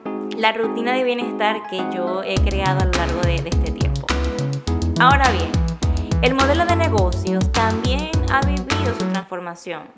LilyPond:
<<
  \new Staff \with { instrumentName = "Tine electric piano" } { \time 4/4 \key cis \minor \tempo 4 = 104 <gis bis dis' fis' gis'>8 r8 <gis bis dis' fis' gis'>8 r8 <gis bis dis' fis' gis'>8 bis''16 gis''16 <gis bis dis' fis' gis' fis''>8 e''8 | <gis b cis' e' gis'>8 r8 <gis b cis' e' gis'>8 r8 <gis b cis' e' gis'>8 r8 <gis b cis' e' b'>8 r8 | <gis b dis' e' gis'>8 r8 <gis b dis' e' gis'>8 r8 <gis b dis' e' gis'>8 r8 <gis b dis' e' gis'>8 <a cis' e' fis' a'>8~ | <a cis' e' fis' a'>8 r8 <a cis' e' fis' a'>8 r8 <a cis' e' fis' b'>8 r8 <a cis' e' fis' a'>8 r8 | }
  \new Staff \with { instrumentName = "Analog synth bass" } { \clef bass \time 4/4 \key cis \minor r1 | cis,16 cis,16 cis8 cis,8 cis8 cis,8 cis8 cis,8 cis8 | e,16 e,16 e8 e,8 e8 e,8 e8 e,8 fis,8~ | fis,16 fis,16 fis8 fis,8 fis8 fis,8 fis8 fis,8 fis8 | }
  \new DrumStaff \with { instrumentName = "Drums" } \drummode { \time 4/4 r4 r4 r4 r4 | <hh bd>16 hh16 hh16 <hh bd>16 <hc hh sn>16 hh16 <hh bd>16 hh16 <hh bd>16 hh16 <hh bd>16 hh16 <hc hh sn>16 hh16 hh16 hh16 | hh16 hh16 hh16 <hh bd>16 <hc hh sn>16 hh16 <hh bd>16 hh16 <hh bd>16 hh16 <hh bd>16 hh16 <hc hh sn>16 hh16 hh16 hh16 | <hh bd>16 hh16 hh16 <hh bd>16 <hc hh sn>16 hh16 <hh bd>16 hh16 <hh bd>16 hh16 <hh bd>16 hh16 <hc hh sn>16 hh16 hh16 hh16 | }
>>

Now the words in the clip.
la rutina de bienestar que yo he creado a lo largo de, este tiempo. Ahora bien, el modelo de negocios también ha vivido su transformación.